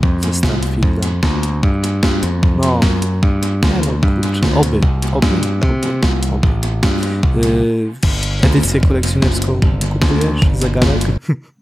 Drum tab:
CC |----------------|----------------|----------------|----------------|
HH |--x---x---x---x-|--x---x---x---x-|--x---x---x---x-|--x---x---x---x-|
SD |----o-------o---|----o-------oo--|----o-------o---|----o-------oo--|
BD |o---o---o---o---|o---o---o---o---|o---o---o---o---|o---o---o---o---|

CC |----------------|x---------------|----------------|
HH |--x---x---x-----|--x---x---x---x-|--x---x---x---x-|
SD |----o-----------|----o-------o---|----o-------o---|
BD |o---o---o-------|o---o---o---o---|o---o---o---o---|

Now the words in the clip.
ze Starfielda. No, nie no, kurczę, oby, oby, oby, oby. Yy, edycję kolekcjonerską kupujesz? Zegarek?